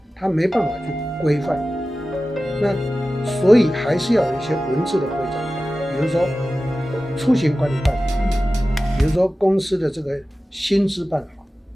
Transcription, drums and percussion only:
7.85 kick loud
7.85 closed hi-hat medium
8.08 closed hi-hat medium
8.31 closed hi-hat medium
8.54 closed hi-hat medium
8.77 finger snap loud
8.77 closed hi-hat medium
9.00 kick medium
9.00 closed hi-hat medium
9.08 closed hi-hat soft

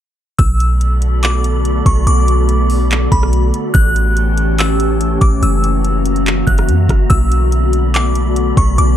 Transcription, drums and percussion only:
0.39 kick loud
0.39 closed hi-hat medium
0.60 closed hi-hat medium
0.81 closed hi-hat medium
1.02 closed hi-hat medium
1.23 clap loud
1.23 closed hi-hat medium
1.44 closed hi-hat medium
1.65 closed hi-hat medium
1.86 kick medium
1.86 closed hi-hat medium
2.07 closed hi-hat medium
2.28 closed hi-hat medium
2.49 closed hi-hat medium
2.70 open hi-hat medium
2.91 clap loud
2.91 closed hi-hat medium
3.12 kick medium
3.12 closed hi-hat medium
3.23 cross-stick medium
3.33 closed hi-hat medium
3.54 closed hi-hat medium
3.75 kick loud
3.75 closed hi-hat medium
3.96 closed hi-hat medium
4.17 closed hi-hat medium
4.38 closed hi-hat medium
4.59 clap loud
4.59 closed hi-hat medium
4.80 closed hi-hat medium
5.01 closed hi-hat medium
5.22 kick medium
5.22 closed hi-hat medium
5.43 closed hi-hat medium
5.64 closed hi-hat medium
5.85 closed hi-hat medium
6.06 closed hi-hat medium
6.16 closed hi-hat soft
6.26 clap loud
6.26 closed hi-hat medium
6.47 kick medium
6.47 closed hi-hat soft
6.58 cross-stick medium
6.58 closed hi-hat medium
6.69 closed hi-hat medium
6.89 kick medium
6.89 cross-stick medium
6.89 closed hi-hat medium
7.10 kick loud
7.10 closed hi-hat medium
7.32 closed hi-hat medium
7.52 closed hi-hat medium
7.73 closed hi-hat medium
7.94 clap loud
7.94 closed hi-hat medium
8.15 closed hi-hat medium
8.36 closed hi-hat medium
8.57 kick loud
8.57 closed hi-hat medium
8.78 closed hi-hat medium

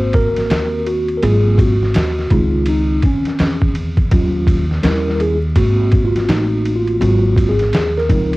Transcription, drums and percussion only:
0.13 kick medium
0.13 ride medium
0.36 snare soft
0.36 ride soft
0.50 snare loud
0.50 hi-hat pedal soft
0.50 ride medium
0.87 ride soft
1.08 ride soft
1.23 ride medium
1.58 kick medium
1.58 ride medium
1.83 snare soft
1.94 snare loud
1.94 hi-hat pedal medium
1.94 ride medium
2.19 snare soft
2.30 kick loud
2.30 ride medium
2.66 ride medium
3.02 kick medium
3.02 ride medium
3.25 snare soft
3.25 ride soft
3.39 snare loud
3.39 hi-hat pedal soft
3.39 ride medium
3.62 kick medium
3.75 ride soft
3.97 kick medium
3.97 ride soft
4.11 kick loud
4.11 ride medium
4.47 kick medium
4.47 ride medium
4.71 snare soft
4.83 snare loud
4.83 hi-hat pedal soft
4.83 ride medium
5.08 snare soft
5.20 ride medium
5.56 kick medium
5.56 ride medium
5.92 kick medium
5.92 ride medium
6.16 snare soft
6.16 ride soft
6.29 snare loud
6.29 hi-hat pedal soft
6.29 ride medium
6.66 ride soft
6.88 ride soft
7.02 ride medium
7.36 kick medium
7.36 ride medium
7.59 snare soft
7.59 ride soft
7.73 snare loud
7.73 hi-hat pedal medium
7.73 ride medium
7.97 snare soft
8.09 kick loud
8.09 ride medium
8.33 ride soft

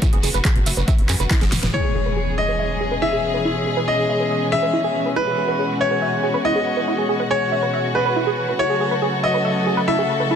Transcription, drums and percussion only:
0.02 kick loud
0.02 closed hi-hat medium
0.02 mid tom medium
0.02 shekere soft
0.13 closed hi-hat soft
0.23 open hi-hat loud
0.23 shekere medium
0.34 shekere soft
0.45 kick loud
0.45 clap loud
0.45 closed hi-hat medium
0.45 shekere soft
0.56 closed hi-hat soft
0.56 mid tom medium
0.66 open hi-hat loud
0.66 shekere medium
0.77 closed hi-hat soft
0.77 shekere medium
0.88 kick loud
0.88 closed hi-hat medium
0.88 shekere soft
0.99 closed hi-hat soft
1.09 clap medium
1.09 open hi-hat loud
1.09 shekere loud
1.20 closed hi-hat soft
1.20 shekere medium
1.31 kick loud
1.31 snare medium
1.31 clap loud
1.31 closed hi-hat medium
1.31 shekere soft
1.41 snare medium
1.41 closed hi-hat soft
1.52 snare medium
1.52 open hi-hat loud
1.52 mid tom medium
1.52 shekere medium
1.63 snare medium
1.63 closed hi-hat soft
1.63 mid tom medium
1.63 shekere soft

